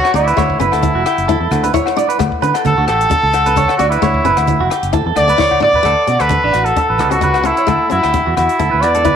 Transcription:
Already playing: trumpet F#4, clean electric guitar C#5
0.04 cross-stick, low agogo
0.14 fingered electric bass D2, nylon-string guitar C#4, trumpet E4, clean electric guitar D5, closed hi-hat
0.27 clean electric guitar B4, closed hi-hat
0.37 fingered electric bass D2, nylon-string guitar A3, clean electric guitar C#5, kick, cross-stick, closed hi-hat, low agogo
0.50 kick
0.60 fingered electric bass F#1, nylon-string guitar C#4, trumpet E4, clean electric guitar B4, closed hi-hat, muted conga, low conga
0.72 fingered electric bass D2, clean electric guitar A4, cross-stick, closed hi-hat, low agogo
0.83 nylon-string guitar E4, kick, closed hi-hat, high conga
0.95 fingered electric bass F#1, clean electric guitar F#4
1.06 clean electric guitar G4, cross-stick, closed hi-hat, low agogo
1.18 fingered electric bass F#1, closed hi-hat
1.28 fingered electric bass D2, nylon-string guitar E4, clean electric guitar A4, kick, closed hi-hat, muted conga
1.40 fingered electric bass E2, clean electric guitar A4
1.51 fingered electric bass D2, cross-stick, closed hi-hat, high conga, low agogo
1.64 nylon-string guitar D4, clean electric guitar B4, closed hi-hat
1.74 nylon-string guitar E4, clean electric guitar C#5, kick, closed hi-hat, high conga
1.86 cross-stick, low agogo
1.97 nylon-string guitar D4, clean electric guitar D5, closed hi-hat, muted conga
2.09 clean electric guitar B4, closed hi-hat
2.19 fingered electric bass D2, nylon-string guitar A3, muted clean electric guitar stroke, kick, cross-stick, closed hi-hat, low agogo
2.32 kick
2.42 fingered electric bass D3, nylon-string guitar C#4, clean electric guitar B4, closed hi-hat
2.54 clean electric guitar A4, cross-stick, closed hi-hat, low agogo
2.65 fingered electric bass D2, nylon-string guitar D4, trumpet A4, kick, closed hi-hat, high conga
2.78 fingered electric bass D2, clean electric guitar F#4
2.88 fingered electric bass A1, clean electric guitar G4, trumpet A4, cross-stick, closed hi-hat, low agogo
3.01 closed hi-hat
3.10 nylon-string guitar D4, clean electric guitar A4, kick, closed hi-hat, muted conga, high conga
3.23 fingered electric bass C#2, clean electric guitar A4
3.33 cross-stick, closed hi-hat, low agogo
3.46 nylon-string guitar C#4, clean electric guitar B4, closed hi-hat
3.56 nylon-string guitar D4, clean electric guitar C#5, kick, closed hi-hat, high conga
3.68 cross-stick, low agogo
3.77 fingered electric bass D2, nylon-string guitar C#4, trumpet F#4, clean electric guitar D5, closed hi-hat
3.90 trumpet E4, clean electric guitar B4, closed hi-hat
4.02 fingered electric bass D2, nylon-string guitar A3, clean electric guitar C#5, kick, cross-stick, closed hi-hat, low agogo
4.14 kick
4.25 fingered electric bass F#1, nylon-string guitar C#4, clean electric guitar B4, closed hi-hat, muted conga, low conga
4.37 fingered electric bass D2, cross-stick, closed hi-hat, low agogo
4.47 nylon-string guitar E4, kick, closed hi-hat, high conga
4.60 fingered electric bass F#1, clean electric guitar F#4
4.70 clean electric guitar G4, cross-stick, closed hi-hat, low agogo
4.83 fingered electric bass F#1, closed hi-hat
4.93 fingered electric bass D2, nylon-string guitar E4, clean electric guitar A4, kick, closed hi-hat
5.06 fingered electric bass E2, clean electric guitar A4
5.16 fingered electric bass D2, trumpet D5, cross-stick, closed hi-hat, high conga, low agogo
5.28 nylon-string guitar D4, clean electric guitar B4, closed hi-hat
5.38 nylon-string guitar E4, clean electric guitar C#5, kick, snare, high conga
5.51 kick, high conga, low agogo
5.60 nylon-string guitar D4, trumpet D5, clean electric guitar D5, mid tom, low conga
5.73 clean electric guitar B4, kick, low conga
5.83 fingered electric bass D2, clean electric guitar A4, muted nylon-string guitar stroke, kick, cross-stick, closed hi-hat, muted conga, low agogo
6.07 fingered electric bass B2, nylon-string guitar C#4, clean electric guitar F#4, closed hi-hat, muted conga
6.19 fingered electric bass D2, clean electric guitar A4, trumpet B4, cross-stick, closed hi-hat, low agogo
6.29 nylon-string guitar D4, kick, closed hi-hat, high conga
6.44 fingered electric bass A1, clean electric guitar D4
6.53 fingered electric bass A1, clean electric guitar F#4, cross-stick, closed hi-hat, low agogo
6.65 trumpet A4, closed hi-hat
6.76 nylon-string guitar D4, clean electric guitar A4, kick, closed hi-hat, muted conga
6.90 fingered electric bass A1, clean electric guitar B4
6.98 fingered electric bass C#2, cross-stick, closed hi-hat, high conga, low agogo
7.11 nylon-string guitar C#4, trumpet F#4, clean electric guitar A4, closed hi-hat
7.21 nylon-string guitar D4, clean electric guitar B4, kick, closed hi-hat, high conga
7.34 cross-stick, low agogo
7.43 nylon-string guitar C#4, trumpet E4, clean electric guitar A4, closed hi-hat
7.57 clean electric guitar C#5, closed hi-hat
7.67 fingered electric bass D2, nylon-string guitar A3, clean electric guitar A4, kick, cross-stick, closed hi-hat, low agogo
7.90 fingered electric bass F#2, nylon-string guitar C#4, trumpet E4, clean electric guitar F#4, closed hi-hat, muted conga
8.03 fingered electric bass D2, clean electric guitar G4, cross-stick, closed hi-hat, low agogo
8.14 nylon-string guitar E4, kick, closed hi-hat, high conga
8.26 fingered electric bass E2, clean electric guitar F#4
8.37 fingered electric bass E2, trumpet E4, clean electric guitar F#4, cross-stick, closed hi-hat, high conga, low agogo
8.49 closed hi-hat
8.59 fingered electric bass D2, nylon-string guitar E4, clean electric guitar A4, kick, closed hi-hat
8.71 fingered electric bass D2, clean electric guitar B4
8.82 fingered electric bass E2, trumpet D5, cross-stick, closed hi-hat, low agogo
8.94 nylon-string guitar D4, clean electric guitar A4, closed hi-hat
9.05 nylon-string guitar E4, clean electric guitar B4, kick, closed hi-hat, high conga

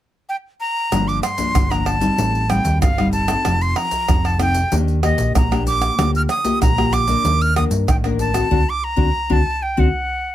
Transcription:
0.29 flute G5
0.60 flute A#5
0.92 fingered electric bass G1, nylon-string guitar G2 F3 A#3 D4, pandeiro, tamborim, shaker, surdo
1.08 flute D6, pandeiro, shaker
1.23 flute C6, pandeiro, tamborim, shaker
1.38 nylon-string guitar F3 A#3 D4, pandeiro, shaker, surdo
1.55 fingered electric bass G1, nylon-string guitar D3, pandeiro, tamborim, shaker, surdo
1.71 nylon-string guitar F3 A#3 D4, flute A#5, pandeiro, tamborim, shaker
1.86 flute A5, pandeiro, tamborim
2.00 nylon-string guitar G3 C4 D#4, pandeiro, shaker, surdo
2.18 fingered electric bass A1, nylon-string guitar A2, pandeiro, shaker, surdo
2.35 pandeiro, shaker
2.49 nylon-string guitar G3 C4 D#4, flute G5, pandeiro, tamborim, shaker, surdo
2.65 fingered electric bass D#2, pandeiro, shaker, surdo
2.81 fingered electric bass G1, nylon-string guitar A2, flute F5, pandeiro, tamborim, shaker, surdo
2.98 nylon-string guitar G3 C4 D#4, pandeiro, tamborim, shaker
3.12 flute A5, pandeiro, shaker
3.28 nylon-string guitar C4 D#4 A4, pandeiro, tamborim, shaker, surdo
3.45 fingered electric bass F1, nylon-string guitar F3, pandeiro, tamborim, shaker, surdo
3.61 flute C6, pandeiro, shaker
3.76 flute A#5, pandeiro, tamborim
3.91 pandeiro, shaker, surdo
4.08 fingered electric bass F1, nylon-string guitar C3 C4 D#4 A4, pandeiro, tamborim, shaker, surdo
4.25 flute A5, pandeiro, tamborim, shaker
4.39 nylon-string guitar C4 D#4 A4, flute G5, pandeiro, tamborim, shaker
4.54 pandeiro, shaker, surdo
4.72 fingered electric bass D#2, nylon-string guitar D#3 A#3 D4 G4, pandeiro, shaker, surdo
4.88 pandeiro, shaker
5.03 nylon-string guitar A#3 G4, flute D#5, pandeiro, tamborim, surdo
5.18 fingered electric bass A#1, pandeiro, shaker, surdo
5.35 fingered electric bass A#1, nylon-string guitar A#2, flute A#5, pandeiro, tamborim, shaker, surdo
5.51 nylon-string guitar A#3 D4 G4, pandeiro, tamborim, shaker
5.67 flute D6, pandeiro, shaker
5.82 pandeiro, tamborim, shaker, surdo
5.98 fingered electric bass D2, nylon-string guitar D3 A#3 F4 G4, pandeiro, tamborim, shaker, surdo
6.15 flute F6, pandeiro, shaker
6.29 flute D#6, pandeiro, tamborim, shaker
6.44 nylon-string guitar A#3 F4 G4, pandeiro, shaker, surdo
6.61 fingered electric bass A#1, nylon-string guitar D3, flute A#5, pandeiro, tamborim, shaker, surdo
6.78 nylon-string guitar A#3 F4 G4, pandeiro, tamborim, shaker
6.93 flute D6, pandeiro, tamborim, shaker
7.08 nylon-string guitar A#3 D4 A#4, pandeiro, shaker, surdo
7.24 fingered electric bass D#2, nylon-string guitar D#3, pandeiro, shaker, surdo
7.41 flute F6, pandeiro, shaker
7.55 nylon-string guitar A#3 D4 A#4, flute D#6, pandeiro, tamborim, shaker, surdo
7.71 fingered electric bass G2, pandeiro, shaker, surdo
7.87 fingered electric bass A1, nylon-string guitar D#3, flute G5, pandeiro, tamborim, shaker, surdo
8.04 nylon-string guitar A#3 D4 A#4, pandeiro, tamborim, shaker
8.19 flute A5, pandeiro, shaker
8.34 nylon-string guitar C4 F#4 A4, pandeiro, tamborim, shaker, surdo
8.51 fingered electric bass D2, nylon-string guitar C4 D4 F#4, surdo
8.69 flute D6
8.84 flute A#5
8.96 fingered electric bass D2, nylon-string guitar C4 D4 F#4, surdo
9.30 fingered electric bass D2, nylon-string guitar C4 D4 F#4, flute A5, surdo
9.62 flute G5
9.77 fingered electric bass D2, nylon-string guitar C4 D4 F#4, flute F#5, surdo

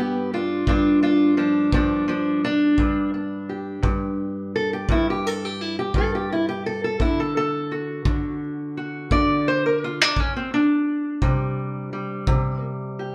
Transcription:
Already playing: steel-string acoustic guitar G2 B3
0.00 steel-string acoustic guitar G4
0.34 steel-string acoustic guitar D4 F4
0.67 steel-string acoustic guitar G2 D4 F4, kick
1.03 steel-string acoustic guitar D4 F4
1.37 steel-string acoustic guitar F3 D4
1.72 steel-string acoustic guitar G2 F3 D4, kick
2.08 steel-string acoustic guitar F3 D4
2.45 steel-string acoustic guitar D4
2.78 steel-string acoustic guitar G2, kick
3.14 steel-string acoustic guitar D4
3.49 steel-string acoustic guitar G4
3.82 steel-string acoustic guitar G2, kick
4.56 steel-string acoustic guitar A4
4.73 steel-string acoustic guitar G4
4.89 steel-string acoustic guitar G2 E4, kick
5.10 steel-string acoustic guitar G4
5.27 steel-string acoustic guitar A4
5.45 steel-string acoustic guitar G4
5.61 steel-string acoustic guitar E4
5.79 steel-string acoustic guitar G4
5.94 steel-string acoustic guitar G2 A4, kick
6.15 steel-string acoustic guitar G4
6.32 steel-string acoustic guitar E4
6.49 steel-string acoustic guitar G4
6.66 steel-string acoustic guitar A4
6.84 steel-string acoustic guitar A4
7.00 steel-string acoustic guitar D3 E4, kick
7.20 steel-string acoustic guitar A4
7.37 steel-string acoustic guitar A4
7.72 steel-string acoustic guitar F#4
8.05 steel-string acoustic guitar D3, kick
8.77 steel-string acoustic guitar F#4
9.11 steel-string acoustic guitar D3 D5, kick
9.48 steel-string acoustic guitar C5
9.66 steel-string acoustic guitar A#4
9.84 steel-string acoustic guitar F4
10.02 steel-string acoustic guitar D4
10.16 steel-string acoustic guitar C#4, kick
10.36 steel-string acoustic guitar C4
10.54 steel-string acoustic guitar D4
11.22 steel-string acoustic guitar C3 G3, kick
11.93 steel-string acoustic guitar G3
12.27 steel-string acoustic guitar C3, kick
12.99 steel-string acoustic guitar G4

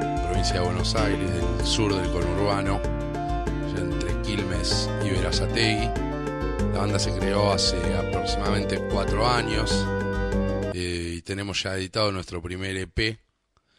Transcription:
Already playing: nylon-string guitar D3, tenor saxophone F4, flute F5
0.01 nylon-string guitar C4 F4 A4, cavaquinho D4 A4 C5 F5, cross-stick, ride
0.16 cavaquinho A4 C5 F5, kick, ride
0.34 nylon-string guitar A2 C4 F4 A4, tenor saxophone A4, kick, ride
0.51 cavaquinho A4 C5 F5, cross-stick
0.64 cavaquinho D4 A4 C5 F5, ride
0.78 cavaquinho A4 C5 F5, kick, cross-stick, ride
0.95 nylon-string guitar D3 C4 F4 A4, cavaquinho D4 A4 C5 F5, tenor saxophone F4, flute D5, kick, ride
1.13 cavaquinho A4 C5 F5, cross-stick
1.27 nylon-string guitar A2, muted cavaquinho stroke, ride
1.40 nylon-string guitar C4 F4 A4, cavaquinho A4 C5 F5, kick, ride
1.58 nylon-string guitar A2 D3, kick, cross-stick, ride
1.74 cavaquinho A4 C5 F5
1.89 nylon-string guitar C4 F4 A4, cavaquinho D4 A4 C5 F5, flute D5, cross-stick, ride
2.03 cavaquinho A4 C5 F5, kick, ride
2.16 tenor saxophone E4
2.20 nylon-string guitar D3 F3 C4 E4, cavaquinho F4 A4 C5 D5, tenor saxophone F4, kick, cross-stick, closed hi-hat
2.37 cavaquinho A4 C5 D5, closed hi-hat
2.50 nylon-string guitar F3 C4, muted cavaquinho stroke, cross-stick, closed hi-hat
2.65 cavaquinho A4 C5 D5, kick
2.83 nylon-string guitar A2 D3, kick, cross-stick, closed hi-hat
3.00 nylon-string guitar F3 C4, cavaquinho A4 C5 D5, closed hi-hat
3.13 cavaquinho F4 A4 C5 D5, flute F5, cross-stick, closed hi-hat
3.28 cavaquinho A4 C5 D5, kick, closed hi-hat
3.46 nylon-string guitar D3 F3 C4 E4, cavaquinho F4 A4 C5 D5, flute E5, kick, cross-stick, closed hi-hat
3.61 cavaquinho A4 C5 D5, flute D5, closed hi-hat
3.76 flute C5, muted cavaquinho stroke, cross-stick, closed hi-hat
3.91 nylon-string guitar F3 C4 E4, cavaquinho A4 C5 D5, kick, closed hi-hat
4.09 nylon-string guitar A#2, kick, cross-stick, closed hi-hat
4.25 nylon-string guitar F3 C4 E4, cavaquinho A4 C5 D5, closed hi-hat
4.38 cavaquinho F4 A4 C5 D5, flute C5, cross-stick, closed hi-hat
4.53 nylon-string guitar G3 C4 D#4, cavaquinho A4 C5 D5, kick
4.70 nylon-string guitar A2, cavaquinho G4 C5 D#5 A5, tenor saxophone G4, kick, cross-stick, closed hi-hat
4.87 cavaquinho C5 D#5 A5, closed hi-hat
5.01 nylon-string guitar G3 C4 D#4, muted cavaquinho stroke, cross-stick, closed hi-hat
5.15 cavaquinho C5 D#5 A5, kick, closed hi-hat
5.33 nylon-string guitar A2, kick, cross-stick, closed hi-hat
5.49 nylon-string guitar G3 C4 D#4, cavaquinho C5 D#5 A5, closed hi-hat
5.61 cavaquinho G4 C5 D#5, flute F5, cross-stick, closed hi-hat
5.65 cavaquinho A5
5.78 cavaquinho C5 D#5 A5, kick, closed hi-hat
5.95 nylon-string guitar D3 C4 F#4, cavaquinho D4 A4 C5 F#5, tenor saxophone A4, flute E5, kick, cross-stick, closed hi-hat
6.11 cavaquinho A4 C5 F#5, flute D5
6.25 flute C5, muted cavaquinho stroke, cross-stick, closed hi-hat
6.41 nylon-string guitar C4 F#4 A#4, cavaquinho A4 C5 F#5, kick
6.59 nylon-string guitar G#2, kick, cross-stick, closed hi-hat
6.75 nylon-string guitar C4 F#4 A#4, cavaquinho A4 C5 F#5
6.87 cavaquinho D4 A4 C5 F#5, flute D5, cross-stick, closed hi-hat
7.03 nylon-string guitar A#3 F4 A4, cavaquinho A4 C5 F#5, kick, closed hi-hat
7.20 nylon-string guitar G2 G3, cavaquinho G4 A#4 D5 F5, tenor saxophone A#4, kick, cross-stick, closed hi-hat
7.35 cavaquinho A#4 D5 F5, closed hi-hat
7.50 nylon-string guitar A#3 F4, muted cavaquinho stroke, cross-stick, closed hi-hat
7.65 cavaquinho A#4 D5 F5, kick
7.83 nylon-string guitar G2 D3, kick, cross-stick, closed hi-hat
7.97 nylon-string guitar A#3 F4, cavaquinho A#4 D5 F5, closed hi-hat
8.12 cavaquinho G4 A#4 D5 F5, flute F5, cross-stick, closed hi-hat
8.27 cavaquinho A#4 D5 F5, kick, closed hi-hat
8.44 nylon-string guitar G2 G3 A#3 F4 A4, cavaquinho G4 A#4 D5 F5, tenor saxophone G4, flute E5, kick, cross-stick, closed hi-hat
8.60 cavaquinho A#4 D5 F5, flute D5, closed hi-hat
8.76 flute C5, muted cavaquinho stroke, cross-stick, closed hi-hat
8.90 nylon-string guitar A#3 F4 A4, cavaquinho A#4 D5 F5, kick, closed hi-hat
9.08 nylon-string guitar D3, kick, cross-stick, closed hi-hat
9.23 nylon-string guitar A#3 F4 A4, cavaquinho A#4 D5 F5, closed hi-hat
9.36 cavaquinho G4 A#4 D5 F5, flute B4, cross-stick, closed hi-hat
9.51 nylon-string guitar F3 B3 D#4, cavaquinho A#4 D5 F5, kick
9.68 nylon-string guitar G2, cavaquinho F4 G4 B4 D#5, tenor saxophone G4, kick, cross-stick, closed hi-hat
9.85 cavaquinho G4 B4 D#5, closed hi-hat
9.99 nylon-string guitar F3 B3 D#4, muted cavaquinho stroke, cross-stick, closed hi-hat
10.13 cavaquinho G4 B4 D#5, kick, closed hi-hat
10.32 nylon-string guitar G2, flute C#5, kick, cross-stick, closed hi-hat
10.47 nylon-string guitar F3 B3 D#4, cavaquinho G4 B4 D#5, closed hi-hat
10.61 cavaquinho F4 G4 B4 D#5, flute D#5, cross-stick, closed hi-hat

